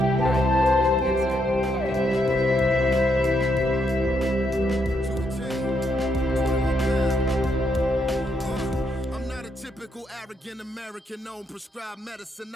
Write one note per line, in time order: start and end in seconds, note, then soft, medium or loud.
0.00 0.12 C2 medium
0.00 2.36 C3 soft
0.00 0.21 G3 soft
0.00 2.45 E4 soft
0.00 0.21 E4 soft
0.00 0.21 G4 medium
0.00 0.22 G4 medium
0.20 0.93 C2 medium
0.20 0.40 E3 soft
0.20 0.40 G4 soft
0.20 1.01 C5 medium
0.20 1.86 C5 medium
0.20 1.03 A5 medium
0.41 0.61 G3 soft
0.41 0.61 E4 soft
0.61 0.81 E3 soft
0.61 0.81 G4 soft
0.82 1.02 G3 soft
0.82 1.02 E4 soft
1.02 1.76 C2 medium
1.02 1.21 E3 soft
1.02 1.21 G4 soft
1.02 1.84 C5 soft
1.02 1.86 G5 medium
1.22 1.43 G3 soft
1.22 1.43 E4 soft
1.43 1.64 E3 soft
1.43 1.64 G4 soft
1.65 1.86 G3 soft
1.65 1.86 E4 soft
1.85 2.62 C2 medium
1.85 2.63 C2 medium
1.85 2.06 E3 soft
1.85 4.48 E4 medium
1.85 2.06 G4 soft
1.85 4.51 C5 medium
1.85 4.94 E5 medium
2.07 2.28 G3 soft
2.07 2.28 E4 soft
2.29 2.50 E3 soft
2.29 2.50 G4 soft
2.51 2.72 G3 soft
2.51 2.72 E4 soft
2.72 3.50 C2 medium
2.72 3.50 C2 soft
2.72 2.93 E3 soft
2.72 2.92 G4 soft
2.94 3.16 G3 soft
2.94 3.16 E4 soft
3.16 3.38 E3 soft
3.16 3.38 G4 soft
3.37 3.60 G3 soft
3.37 3.60 E4 soft
3.60 4.41 C2 soft
3.60 3.81 E3 soft
3.60 3.81 G4 soft
3.83 4.06 G3 soft
3.83 4.06 E4 soft
4.06 4.29 E3 soft
4.06 4.29 G4 soft
4.28 4.51 G3 soft
4.28 4.51 E4 soft
4.50 5.33 C2 soft
4.50 5.33 C2 medium
4.50 4.72 E3 soft
4.50 4.72 G4 soft
4.74 4.98 G3 soft
4.74 4.97 E4 soft
4.96 5.20 E3 soft
4.96 5.20 G4 soft
5.19 5.41 G3 soft
5.19 5.41 E4 soft
5.42 8.84 C2 medium
5.42 9.33 C3 soft
5.42 8.83 C3 medium
5.42 8.82 G3 soft
5.42 8.82 E4 soft
5.42 8.84 G4 medium
5.42 8.83 C5 medium
5.42 8.84 C5 medium
5.50 8.91 C4 soft
5.57 8.98 E4 soft
5.64 9.04 G4 soft
5.71 9.11 E5 soft